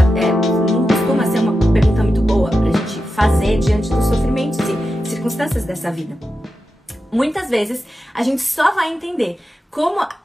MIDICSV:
0, 0, Header, 1, 5, 480
1, 0, Start_track
1, 0, Tempo, 923077
1, 947, Time_signature, 4, 2, 24, 8
1, 5226, End_track
2, 0, Start_track
2, 0, Title_t, "Tine electric piano"
2, 0, Program_c, 0, 4
2, 0, Note_on_c, 0, 53, 94
2, 0, Note_on_c, 0, 57, 89
2, 0, Note_on_c, 0, 64, 89
2, 0, Note_on_c, 0, 67, 104
2, 81, Note_off_c, 0, 53, 0
2, 82, Note_off_c, 0, 57, 0
2, 84, Note_off_c, 0, 64, 0
2, 85, Note_off_c, 0, 67, 0
2, 109, Note_on_c, 0, 53, 80
2, 112, Note_on_c, 0, 57, 77
2, 115, Note_on_c, 0, 64, 78
2, 118, Note_on_c, 0, 67, 91
2, 438, Note_off_c, 0, 53, 0
2, 439, Note_off_c, 0, 57, 0
2, 441, Note_off_c, 0, 64, 0
2, 442, Note_off_c, 0, 67, 0
2, 464, Note_on_c, 0, 53, 86
2, 466, Note_on_c, 0, 57, 75
2, 468, Note_on_c, 0, 64, 78
2, 471, Note_on_c, 0, 67, 96
2, 918, Note_off_c, 0, 53, 0
2, 919, Note_off_c, 0, 57, 0
2, 920, Note_off_c, 0, 64, 0
2, 922, Note_off_c, 0, 67, 0
2, 942, Note_on_c, 0, 52, 73
2, 945, Note_on_c, 0, 57, 65
2, 947, Note_on_c, 0, 60, 64
2, 950, Note_on_c, 0, 67, 76
2, 1280, Note_off_c, 0, 52, 0
2, 1281, Note_off_c, 0, 57, 0
2, 1282, Note_off_c, 0, 60, 0
2, 1284, Note_off_c, 0, 67, 0
2, 1308, Note_on_c, 0, 52, 79
2, 1312, Note_on_c, 0, 57, 72
2, 1314, Note_on_c, 0, 60, 70
2, 1317, Note_on_c, 0, 67, 89
2, 1435, Note_off_c, 0, 52, 0
2, 1437, Note_off_c, 0, 57, 0
2, 1438, Note_off_c, 0, 60, 0
2, 1439, Note_off_c, 0, 67, 0
2, 1665, Note_on_c, 0, 52, 97
2, 1667, Note_on_c, 0, 57, 85
2, 1669, Note_on_c, 0, 60, 83
2, 1672, Note_on_c, 0, 67, 103
2, 2002, Note_off_c, 0, 52, 0
2, 2003, Note_off_c, 0, 57, 0
2, 2004, Note_off_c, 0, 60, 0
2, 2005, Note_off_c, 0, 67, 0
2, 2028, Note_on_c, 0, 52, 88
2, 2031, Note_on_c, 0, 57, 78
2, 2034, Note_on_c, 0, 60, 81
2, 2036, Note_on_c, 0, 67, 99
2, 2357, Note_off_c, 0, 52, 0
2, 2359, Note_off_c, 0, 57, 0
2, 2360, Note_off_c, 0, 60, 0
2, 2362, Note_off_c, 0, 67, 0
2, 2383, Note_on_c, 0, 52, 82
2, 2386, Note_on_c, 0, 57, 78
2, 2388, Note_on_c, 0, 60, 73
2, 2391, Note_on_c, 0, 67, 98
2, 2838, Note_off_c, 0, 52, 0
2, 2839, Note_off_c, 0, 57, 0
2, 2840, Note_off_c, 0, 60, 0
2, 2842, Note_off_c, 0, 67, 0
2, 2864, Note_on_c, 0, 50, 70
2, 2867, Note_on_c, 0, 53, 65
2, 2870, Note_on_c, 0, 60, 67
2, 2872, Note_on_c, 0, 64, 76
2, 3201, Note_off_c, 0, 50, 0
2, 3202, Note_off_c, 0, 53, 0
2, 3204, Note_off_c, 0, 60, 0
2, 3205, Note_off_c, 0, 64, 0
2, 3230, Note_on_c, 0, 50, 82
2, 3232, Note_on_c, 0, 53, 69
2, 3234, Note_on_c, 0, 60, 68
2, 3237, Note_on_c, 0, 64, 89
2, 3356, Note_off_c, 0, 50, 0
2, 3356, Note_off_c, 0, 53, 0
2, 3358, Note_off_c, 0, 60, 0
2, 3359, Note_off_c, 0, 64, 0
2, 3583, Note_on_c, 0, 50, 94
2, 3586, Note_on_c, 0, 53, 87
2, 3588, Note_on_c, 0, 60, 83
2, 3591, Note_on_c, 0, 64, 106
2, 3921, Note_off_c, 0, 50, 0
2, 3922, Note_off_c, 0, 53, 0
2, 3923, Note_off_c, 0, 60, 0
2, 3925, Note_off_c, 0, 64, 0
2, 3949, Note_on_c, 0, 50, 83
2, 3952, Note_on_c, 0, 53, 74
2, 3955, Note_on_c, 0, 60, 81
2, 3957, Note_on_c, 0, 64, 98
2, 4043, Note_off_c, 0, 50, 0
2, 4044, Note_off_c, 0, 53, 0
2, 4045, Note_off_c, 0, 60, 0
2, 4046, Note_off_c, 0, 64, 0
2, 4063, Note_on_c, 0, 50, 76
2, 4066, Note_on_c, 0, 53, 68
2, 4069, Note_on_c, 0, 60, 70
2, 4071, Note_on_c, 0, 64, 83
2, 4401, Note_off_c, 0, 50, 0
2, 4402, Note_off_c, 0, 53, 0
2, 4404, Note_off_c, 0, 60, 0
2, 4405, Note_off_c, 0, 64, 0
2, 4430, Note_on_c, 0, 50, 84
2, 4433, Note_on_c, 0, 53, 77
2, 4434, Note_on_c, 0, 60, 76
2, 4437, Note_on_c, 0, 64, 95
2, 4759, Note_off_c, 0, 50, 0
2, 4760, Note_off_c, 0, 53, 0
2, 4761, Note_off_c, 0, 60, 0
2, 4762, Note_off_c, 0, 64, 0
2, 5226, End_track
3, 0, Start_track
3, 0, Title_t, "Soft synth lead"
3, 0, Program_c, 1, 80
3, 0, Note_on_c, 1, 57, 104
3, 663, Note_off_c, 1, 57, 0
3, 5226, End_track
4, 0, Start_track
4, 0, Title_t, "Analog synth bass"
4, 0, Program_c, 2, 38
4, 834, Note_on_c, 2, 33, 106
4, 1263, Note_off_c, 2, 33, 0
4, 1315, Note_on_c, 2, 33, 103
4, 1399, Note_off_c, 2, 33, 0
4, 1669, Note_on_c, 2, 38, 94
4, 1762, Note_off_c, 2, 38, 0
4, 1794, Note_on_c, 2, 28, 98
4, 1879, Note_off_c, 2, 28, 0
4, 1909, Note_on_c, 2, 33, 43
4, 2008, Note_off_c, 2, 33, 0
4, 2035, Note_on_c, 2, 33, 92
4, 2149, Note_on_c, 2, 28, 95
4, 2156, Note_off_c, 2, 33, 0
4, 2242, Note_off_c, 2, 28, 0
4, 3235, Note_on_c, 2, 26, 103
4, 3319, Note_off_c, 2, 26, 0
4, 3589, Note_on_c, 2, 31, 100
4, 3682, Note_off_c, 2, 31, 0
4, 3714, Note_on_c, 2, 33, 92
4, 3799, Note_off_c, 2, 33, 0
4, 4194, Note_on_c, 2, 36, 44
4, 4285, Note_off_c, 2, 36, 0
4, 4308, Note_on_c, 2, 36, 88
4, 4401, Note_off_c, 2, 36, 0
4, 4433, Note_on_c, 2, 38, 88
4, 4518, Note_off_c, 2, 38, 0
4, 4674, Note_on_c, 2, 36, 85
4, 4759, Note_off_c, 2, 36, 0
4, 5226, End_track
5, 0, Start_track
5, 0, Title_t, "Drums"
5, 111, Note_on_c, 9, 42, 50
5, 163, Note_off_c, 9, 42, 0
5, 223, Note_on_c, 9, 42, 85
5, 275, Note_off_c, 9, 42, 0
5, 352, Note_on_c, 9, 42, 59
5, 404, Note_off_c, 9, 42, 0
5, 463, Note_on_c, 9, 42, 84
5, 468, Note_on_c, 9, 38, 127
5, 515, Note_off_c, 9, 42, 0
5, 520, Note_off_c, 9, 38, 0
5, 708, Note_on_c, 9, 42, 84
5, 760, Note_off_c, 9, 42, 0
5, 838, Note_on_c, 9, 42, 60
5, 890, Note_off_c, 9, 42, 0
5, 947, Note_on_c, 9, 42, 88
5, 949, Note_on_c, 9, 36, 120
5, 999, Note_off_c, 9, 42, 0
5, 1001, Note_off_c, 9, 36, 0
5, 1189, Note_on_c, 9, 42, 83
5, 1241, Note_off_c, 9, 42, 0
5, 1309, Note_on_c, 9, 42, 71
5, 1361, Note_off_c, 9, 42, 0
5, 1427, Note_on_c, 9, 38, 117
5, 1427, Note_on_c, 9, 42, 81
5, 1479, Note_off_c, 9, 38, 0
5, 1479, Note_off_c, 9, 42, 0
5, 1668, Note_on_c, 9, 42, 100
5, 1720, Note_off_c, 9, 42, 0
5, 1793, Note_on_c, 9, 42, 61
5, 1845, Note_off_c, 9, 42, 0
5, 1909, Note_on_c, 9, 36, 113
5, 1911, Note_on_c, 9, 42, 87
5, 1961, Note_off_c, 9, 36, 0
5, 1963, Note_off_c, 9, 42, 0
5, 2034, Note_on_c, 9, 42, 57
5, 2086, Note_off_c, 9, 42, 0
5, 2148, Note_on_c, 9, 42, 94
5, 2200, Note_off_c, 9, 42, 0
5, 2276, Note_on_c, 9, 42, 60
5, 2328, Note_off_c, 9, 42, 0
5, 2386, Note_on_c, 9, 42, 84
5, 2389, Note_on_c, 9, 38, 127
5, 2438, Note_off_c, 9, 42, 0
5, 2441, Note_off_c, 9, 38, 0
5, 2628, Note_on_c, 9, 42, 89
5, 2680, Note_off_c, 9, 42, 0
5, 2757, Note_on_c, 9, 42, 64
5, 2809, Note_off_c, 9, 42, 0
5, 2866, Note_on_c, 9, 42, 88
5, 2869, Note_on_c, 9, 36, 121
5, 2918, Note_off_c, 9, 42, 0
5, 2921, Note_off_c, 9, 36, 0
5, 2992, Note_on_c, 9, 42, 52
5, 3044, Note_off_c, 9, 42, 0
5, 3109, Note_on_c, 9, 42, 85
5, 3161, Note_off_c, 9, 42, 0
5, 3232, Note_on_c, 9, 42, 67
5, 3284, Note_off_c, 9, 42, 0
5, 3350, Note_on_c, 9, 38, 107
5, 3350, Note_on_c, 9, 42, 83
5, 3402, Note_off_c, 9, 38, 0
5, 3402, Note_off_c, 9, 42, 0
5, 3471, Note_on_c, 9, 42, 51
5, 3523, Note_off_c, 9, 42, 0
5, 3589, Note_on_c, 9, 36, 64
5, 3589, Note_on_c, 9, 42, 98
5, 3641, Note_off_c, 9, 36, 0
5, 3641, Note_off_c, 9, 42, 0
5, 3716, Note_on_c, 9, 42, 73
5, 3768, Note_off_c, 9, 42, 0
5, 3829, Note_on_c, 9, 36, 116
5, 3830, Note_on_c, 9, 42, 88
5, 3881, Note_off_c, 9, 36, 0
5, 3882, Note_off_c, 9, 42, 0
5, 3960, Note_on_c, 9, 42, 56
5, 4012, Note_off_c, 9, 42, 0
5, 4070, Note_on_c, 9, 42, 104
5, 4122, Note_off_c, 9, 42, 0
5, 4198, Note_on_c, 9, 42, 57
5, 4250, Note_off_c, 9, 42, 0
5, 4308, Note_on_c, 9, 38, 110
5, 4308, Note_on_c, 9, 42, 104
5, 4360, Note_off_c, 9, 38, 0
5, 4360, Note_off_c, 9, 42, 0
5, 4434, Note_on_c, 9, 42, 53
5, 4486, Note_off_c, 9, 42, 0
5, 4549, Note_on_c, 9, 36, 63
5, 4550, Note_on_c, 9, 42, 93
5, 4601, Note_off_c, 9, 36, 0
5, 4602, Note_off_c, 9, 42, 0
5, 4676, Note_on_c, 9, 42, 72
5, 4728, Note_off_c, 9, 42, 0
5, 5226, End_track
0, 0, End_of_file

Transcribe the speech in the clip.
é, não costuma ser uma pergunta muito boa para a gente fazer diante dos sofrimentos e circunstâncias dessa vida. Muitas vezes a gente só vai entender como,